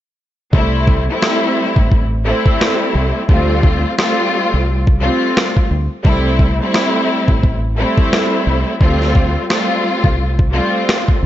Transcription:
0.52 fingered electric bass C2, string section G3 A3 C4 E4, kick
0.87 kick
1.08 string section G3 A3 C4 E4
1.22 cross-stick, snare
1.76 fingered electric bass A1, kick
1.92 kick
2.24 string section G3 A3 C4 E4
2.46 kick
2.61 cross-stick, snare
2.95 fingered electric bass C2
3.27 fingered electric bass D2, string section G3 A3 C4 F4, kick
3.63 kick
3.97 string section G3 A3 C4 F4, cross-stick, snare
4.54 fingered electric bass C2
4.87 kick
5.00 string section G3 A3 C4 F4
5.37 cross-stick, snare
5.57 kick
5.71 fingered electric bass D2
6.04 fingered electric bass C2, string section G3 A3 C4 E4, kick
6.39 kick
6.60 string section G3 A3 C4 E4
6.74 cross-stick, snare
7.28 fingered electric bass A1, kick
7.43 kick
7.76 string section G3 A3 C4 E4
7.98 kick
8.13 cross-stick, snare
8.47 fingered electric bass C2
8.79 fingered electric bass D2, string section G3 A3 C4 F4, kick
9.02 snare
9.15 kick
9.49 string section G3 A3 C4 F4, cross-stick, snare
10.04 fingered electric bass C2, kick
10.39 kick
10.51 string section G3 A3 C4 F4
10.89 cross-stick, snare
11.08 kick

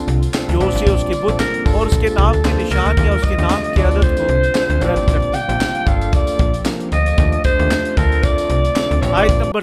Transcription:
Already playing: analog synth pad D3 G3 C4 F4, tine electric piano C4 D4 F4 A4
0.08 fm bass C2, closed hi-hat
0.22 closed hi-hat, tambourine
0.33 tine electric piano C4 D4 F4 A4, snare, clap, tambourine
0.49 fm bass D2, closed hi-hat
0.60 fm bass A#1, analog synth pad G3 A#3 F4, tine electric piano C4 D4 F4 G4, alto saxophone D5, closed hi-hat, tambourine
0.75 fm bass A1, closed hi-hat, tambourine
0.87 fm bass A#1, kick, closed hi-hat, tambourine
1.01 closed hi-hat
1.13 closed hi-hat, tambourine
1.27 fm bass A#1, tine electric piano C4 D4 F4 A4, closed hi-hat, tambourine
1.39 alto saxophone A#4, snare, clap, tambourine
1.54 closed hi-hat
1.65 fm bass G1, analog synth pad F3 G4, tine electric piano A#3 D4 F4 A4, alto saxophone A4, kick, open hi-hat, tambourine
1.81 closed hi-hat, tambourine
1.92 fm bass A#1, kick, closed hi-hat, tambourine
2.07 closed hi-hat, tambourine
2.18 fm bass C2, kick, closed hi-hat
2.33 fm bass D2, closed hi-hat, tambourine
2.44 fm bass D2, tine electric piano A#3 D4 F4 C5, snare, clap, tambourine
2.60 closed hi-hat
2.71 fm bass C#2, alto saxophone A#4, open hi-hat, tambourine
2.86 fm bass D2, closed hi-hat, tambourine
2.96 fm bass D#2, analog synth pad D3 G3 F4, tine electric piano A3 D4 F4 G4, kick, closed hi-hat, tambourine
3.11 closed hi-hat
3.23 alto saxophone D#5, kick, closed hi-hat, tambourine
3.38 fm bass D#2, tine electric piano D3 A3 F4 G4, closed hi-hat, tambourine
3.50 snare, clap, tambourine
3.64 closed hi-hat
3.76 fm bass D2, analog synth pad A3 C4, tine electric piano C4 D4 F4 A4, alto saxophone D5, kick, closed hi-hat, tambourine
3.91 closed hi-hat, tambourine
4.02 alto saxophone C5, kick, closed hi-hat, tambourine
4.17 closed hi-hat, tambourine
4.29 fm bass C2, closed hi-hat
4.43 closed hi-hat, tambourine
4.54 tine electric piano C4 D4 F4 A4, snare, clap, tambourine
4.70 fm bass D2, closed hi-hat
4.81 fm bass A#1, analog synth pad G3 A#3, tine electric piano C4 D4 F4 G4, alto saxophone D5, closed hi-hat, tambourine
4.96 fm bass A1, closed hi-hat, tambourine
5.08 fm bass A#1, kick, closed hi-hat, tambourine
5.22 closed hi-hat
5.33 alto saxophone G5, closed hi-hat, tambourine
5.48 fm bass A#1, tine electric piano C4 D4 F4 G4, closed hi-hat, tambourine
5.61 snare, clap, tambourine
5.75 closed hi-hat
5.85 fm bass G1, analog synth pad F3 G4 A4, tine electric piano A#3 D4 F4 A4, alto saxophone F5, kick, closed hi-hat, tambourine
6.01 closed hi-hat, tambourine
6.13 alto saxophone D5, kick, closed hi-hat, tambourine
6.27 closed hi-hat, tambourine
6.39 fm bass A#1, kick, closed hi-hat
6.54 closed hi-hat, tambourine
6.64 tine electric piano A#3 D4 F4 A#4, snare, clap, tambourine
6.80 closed hi-hat
6.92 fm bass D2, alto saxophone D#5, closed hi-hat, tambourine
7.06 closed hi-hat, tambourine
7.17 fm bass D#2, tine electric piano A3 D4 F4 G4, analog synth pad A3 D4, kick, closed hi-hat, tambourine
7.32 closed hi-hat
7.44 alto saxophone C5, kick, closed hi-hat, tambourine
7.59 fm bass D#2, tine electric piano A3 D4 F4 G4, closed hi-hat
7.71 snare, clap, tambourine
7.85 closed hi-hat
7.96 fm bass D2, analog synth pad D3 C4 F4, tine electric piano C4 D4 F4 A4, alto saxophone A#4, kick, closed hi-hat, tambourine
8.12 closed hi-hat, tambourine
8.23 alto saxophone D5, kick, closed hi-hat, tambourine
8.38 closed hi-hat, tambourine
8.50 fm bass C2, closed hi-hat
8.64 closed hi-hat, tambourine
8.76 tine electric piano C4 D4 F4 A4, snare, clap, tambourine
8.91 fm bass D2, closed hi-hat
9.01 fm bass A#1, analog synth pad G3 A#3 F4, tine electric piano C4 D4 F4 G4, alto saxophone D5, closed hi-hat, tambourine
9.17 fm bass A1, closed hi-hat
9.29 fm bass A#1, kick, closed hi-hat, tambourine
9.43 closed hi-hat

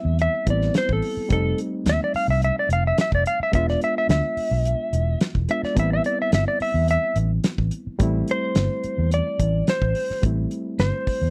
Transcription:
Already playing: reed electric piano G3 B3 C4 E4, electric slide guitar E5
0.05 fingered electric bass E2
0.19 electric slide guitar E5, closed hi-hat
0.46 fingered electric bass A1, reed electric piano G3 B3 C4 E4, electric slide guitar D5, kick, closed hi-hat
0.61 snare
0.74 electric slide guitar C5, snare, closed hi-hat
0.89 fingered electric bass A1, kick
0.93 electric slide guitar A4
1.02 open hi-hat
1.17 muted fingered electric bass stroke
1.29 fingered electric bass F1, reed electric piano G3 A3 C4 D#4, electric slide guitar A4, kick, closed hi-hat
1.58 closed hi-hat
1.86 fingered electric bass D#2, electric slide guitar E5, snare, closed hi-hat
2.04 electric slide guitar D5
2.14 electric slide guitar F5, muted fingered electric bass stroke, open hi-hat
2.28 fingered electric bass C2, electric slide guitar E5
2.42 electric slide guitar E5, closed hi-hat
2.59 electric slide guitar D5
2.69 fingered electric bass F1, electric slide guitar F5, closed hi-hat
2.87 electric slide guitar E5
2.98 electric slide guitar E5, snare, closed hi-hat
3.12 fingered electric bass F1, electric slide guitar D5, kick
3.26 electric slide guitar F5, closed hi-hat
3.40 electric slide guitar E5, muted fingered electric bass stroke
3.52 fingered electric bass E1, reed electric piano G#3 B3 D4, electric slide guitar E5, kick, closed hi-hat
3.56 reed electric piano F4
3.68 electric slide guitar D5, snare
3.81 electric slide guitar E5, closed hi-hat
3.98 electric slide guitar E5
4.09 fingered electric bass D2, electric slide guitar E5, snare, closed hi-hat
4.37 muted fingered electric bass stroke, open hi-hat
4.51 fingered electric bass B1
4.65 closed hi-hat
4.93 fingered electric bass E1, closed hi-hat
5.21 snare, closed hi-hat
5.35 fingered electric bass E1, kick
5.48 reed electric piano G#3 B3 D4 F4, electric slide guitar E5, closed hi-hat
5.63 electric slide guitar D5, muted fingered electric bass stroke, snare
5.75 fingered electric bass A1, reed electric piano G3 B3 C4, kick, closed hi-hat
5.79 reed electric piano E4, electric slide guitar E5
5.93 electric slide guitar E5
6.04 electric slide guitar D5, closed hi-hat
6.22 electric slide guitar E5
6.32 fingered electric bass G1, electric slide guitar E5, snare, closed hi-hat
6.48 electric slide guitar D5
6.60 electric slide guitar E5, muted fingered electric bass stroke, open hi-hat
6.74 fingered electric bass E2
6.88 electric slide guitar E5, closed hi-hat
7.16 fingered electric bass A1, closed hi-hat
7.44 snare, closed hi-hat
7.58 fingered electric bass A1, kick
7.71 closed hi-hat
7.87 muted fingered electric bass stroke
7.99 fingered electric bass A1, reed electric piano G3 A3 C4 E4, kick, closed hi-hat
8.28 electric slide guitar C5, closed hi-hat
8.55 fingered electric bass G1, snare, closed hi-hat
8.84 muted fingered electric bass stroke, closed hi-hat
8.98 fingered electric bass E2
9.11 electric slide guitar D5, closed hi-hat
9.40 fingered electric bass A1, kick, closed hi-hat
9.67 electric slide guitar C5, snare, closed hi-hat
9.82 fingered electric bass A1, kick
9.95 open hi-hat
10.10 muted fingered electric bass stroke, snare
10.22 fingered electric bass A1, reed electric piano G3 A3 C4 E4, kick, closed hi-hat
10.51 closed hi-hat
10.79 fingered electric bass G1, electric slide guitar C5, snare, closed hi-hat
11.07 muted fingered electric bass stroke, kick, open hi-hat
11.21 fingered electric bass E2

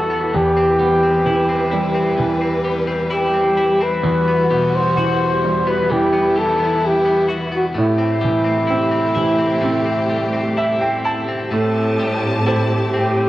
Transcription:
Already playing: grand piano E2 E3 G3, clean electric guitar E2 G3 F#4, string section E3 G3 F#4, flugelhorn A4
0.10 clean electric guitar B3
0.34 clean electric guitar E2, grand piano E2, string section C3 B4, flugelhorn G4
0.57 clean electric guitar C4
0.79 clean electric guitar G3, grand piano B3
1.03 clean electric guitar C4
1.26 grand piano E3, clean electric guitar E4
1.49 clean electric guitar C4
1.71 grand piano G3, clean electric guitar E4
1.95 clean electric guitar C4
2.17 clean electric guitar E2, grand piano E3, string section G3
2.41 clean electric guitar C4
2.64 clean electric guitar G3
2.87 clean electric guitar C4
3.10 clean electric guitar E4, flugelhorn G4
3.34 clean electric guitar C4
3.57 clean electric guitar E4
3.81 clean electric guitar C4, flugelhorn B4
4.03 grand piano E2, clean electric guitar E2, string section E3 G3 F#4
4.28 clean electric guitar B3
4.50 grand piano B2, clean electric guitar G3
4.75 flugelhorn C5
4.97 grand piano E3, clean electric guitar F#4
5.44 grand piano G3
5.67 clean electric guitar B3, flugelhorn B4
5.90 clean electric guitar E2, grand piano E3, string section E4, flugelhorn G4
6.13 clean electric guitar B3
6.36 clean electric guitar G3, flugelhorn A4
6.59 clean electric guitar B3
6.86 flugelhorn G4
7.05 clean electric guitar B3
7.29 clean electric guitar F#4
7.52 clean electric guitar B3, flugelhorn F#4
7.75 clean electric guitar A2, grand piano A2, string section C3 A3 G4, flugelhorn E4
7.98 clean electric guitar C4
8.21 grand piano E3, clean electric guitar G3
8.44 clean electric guitar C4
8.67 grand piano C4, clean electric guitar E4
8.91 clean electric guitar C4
9.15 grand piano E3, clean electric guitar E4
9.39 clean electric guitar C4
9.61 clean electric guitar A2, grand piano C4
9.86 clean electric guitar C4
10.09 clean electric guitar G3
10.33 clean electric guitar C4
10.57 clean electric guitar E4, grand piano E5
10.81 clean electric guitar C4, grand piano G5
11.05 clean electric guitar E4, grand piano A5
11.29 clean electric guitar C4
11.51 clean electric guitar A2, cello section A2, grand piano A3, string section C4 G4 A5
12.00 clean electric guitar G3
12.46 clean electric guitar E4, grand piano G4 A4 C5
12.94 cello section A2, clean electric guitar C4, flugelhorn G4

